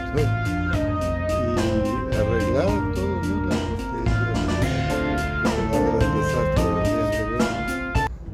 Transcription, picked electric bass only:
0, 0, Header, 1, 2, 480
1, 0, Start_track
1, 0, Tempo, 556070
1, 630, Time_signature, 7, 3, 24, 8
1, 6966, End_track
2, 0, Start_track
2, 0, Title_t, "Picked electric bass"
2, 0, Program_c, 0, 34
2, 151, Note_on_c, 0, 33, 83
2, 372, Note_off_c, 0, 33, 0
2, 393, Note_on_c, 0, 41, 76
2, 613, Note_off_c, 0, 41, 0
2, 630, Note_on_c, 0, 29, 80
2, 1556, Note_off_c, 0, 29, 0
2, 1829, Note_on_c, 0, 41, 73
2, 2276, Note_off_c, 0, 41, 0
2, 2307, Note_on_c, 0, 29, 85
2, 3235, Note_off_c, 0, 29, 0
2, 3508, Note_on_c, 0, 33, 84
2, 3731, Note_off_c, 0, 33, 0
2, 3749, Note_on_c, 0, 41, 73
2, 3971, Note_off_c, 0, 41, 0
2, 3987, Note_on_c, 0, 38, 90
2, 4210, Note_off_c, 0, 38, 0
2, 4232, Note_on_c, 0, 38, 75
2, 5157, Note_off_c, 0, 38, 0
2, 5187, Note_on_c, 0, 39, 84
2, 5635, Note_off_c, 0, 39, 0
2, 5668, Note_on_c, 0, 41, 87
2, 5891, Note_off_c, 0, 41, 0
2, 6866, Note_on_c, 0, 36, 95
2, 6966, Note_off_c, 0, 36, 0
2, 6966, End_track
0, 0, End_of_file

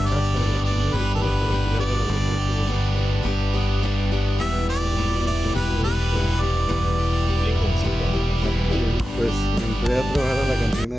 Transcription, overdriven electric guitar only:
0, 0, Header, 1, 2, 480
1, 0, Start_track
1, 0, Key_signature, 1, "major"
1, 0, Tempo, 575816
1, 1745, Time_signature, 4, 2, 24, 8
1, 9041, End_track
2, 0, Start_track
2, 0, Title_t, "Overdriven electric guitar"
2, 0, Program_c, 0, 29
2, 0, Note_on_c, 0, 43, 67
2, 51, Note_on_c, 0, 67, 73
2, 305, Note_on_c, 0, 59, 62
2, 539, Note_on_c, 0, 62, 63
2, 769, Note_off_c, 0, 67, 0
2, 772, Note_on_c, 0, 67, 69
2, 1013, Note_off_c, 0, 59, 0
2, 1016, Note_on_c, 0, 59, 59
2, 1018, Note_off_c, 0, 43, 0
2, 1260, Note_on_c, 0, 55, 62
2, 1500, Note_off_c, 0, 59, 0
2, 1504, Note_on_c, 0, 59, 56
2, 1743, Note_off_c, 0, 62, 0
2, 1744, Note_on_c, 0, 43, 66
2, 1981, Note_off_c, 0, 67, 0
2, 1984, Note_on_c, 0, 67, 75
2, 2211, Note_off_c, 0, 59, 0
2, 2215, Note_on_c, 0, 59, 63
2, 2464, Note_on_c, 0, 62, 59
2, 2699, Note_off_c, 0, 67, 0
2, 2702, Note_on_c, 0, 67, 62
2, 2944, Note_off_c, 0, 59, 0
2, 2946, Note_off_c, 0, 43, 0
2, 2947, Note_on_c, 0, 59, 63
2, 3183, Note_off_c, 0, 55, 0
2, 3186, Note_on_c, 0, 55, 68
2, 3426, Note_off_c, 0, 59, 0
2, 3429, Note_on_c, 0, 59, 65
2, 3666, Note_off_c, 0, 62, 0
2, 3670, Note_on_c, 0, 40, 69
2, 3913, Note_off_c, 0, 67, 0
2, 3916, Note_on_c, 0, 67, 72
2, 4142, Note_off_c, 0, 59, 0
2, 4146, Note_off_c, 0, 55, 0
2, 4146, Note_on_c, 0, 55, 61
2, 4399, Note_on_c, 0, 64, 60
2, 4626, Note_off_c, 0, 67, 0
2, 4630, Note_on_c, 0, 67, 65
2, 4869, Note_off_c, 0, 40, 0
2, 4869, Note_off_c, 0, 55, 0
2, 4873, Note_on_c, 0, 55, 62
2, 5125, Note_on_c, 0, 52, 67
2, 5357, Note_off_c, 0, 55, 0
2, 5360, Note_on_c, 0, 55, 58
2, 5593, Note_off_c, 0, 64, 0
2, 5596, Note_on_c, 0, 40, 67
2, 5822, Note_off_c, 0, 67, 0
2, 5825, Note_on_c, 0, 67, 71
2, 6056, Note_off_c, 0, 55, 0
2, 6059, Note_on_c, 0, 55, 65
2, 6301, Note_on_c, 0, 64, 62
2, 6316, Note_off_c, 0, 52, 0
2, 6537, Note_off_c, 0, 67, 0
2, 6540, Note_on_c, 0, 67, 66
2, 6777, Note_off_c, 0, 55, 0
2, 6780, Note_on_c, 0, 55, 62
2, 6791, Note_off_c, 0, 40, 0
2, 7022, Note_on_c, 0, 52, 65
2, 7258, Note_off_c, 0, 55, 0
2, 7261, Note_on_c, 0, 55, 59
2, 7503, Note_off_c, 0, 64, 0
2, 7504, Note_off_c, 0, 52, 0
2, 7507, Note_on_c, 0, 43, 63
2, 7741, Note_off_c, 0, 67, 0
2, 7744, Note_on_c, 0, 67, 72
2, 7980, Note_off_c, 0, 55, 0
2, 7984, Note_on_c, 0, 59, 57
2, 8214, Note_on_c, 0, 62, 55
2, 8463, Note_off_c, 0, 67, 0
2, 8466, Note_on_c, 0, 67, 68
2, 8705, Note_off_c, 0, 43, 0
2, 8706, Note_off_c, 0, 59, 0
2, 8709, Note_on_c, 0, 59, 61
2, 8952, Note_on_c, 0, 55, 67
2, 9041, Note_off_c, 0, 55, 0
2, 9041, Note_off_c, 0, 59, 0
2, 9041, Note_off_c, 0, 62, 0
2, 9041, Note_off_c, 0, 67, 0
2, 9041, End_track
0, 0, End_of_file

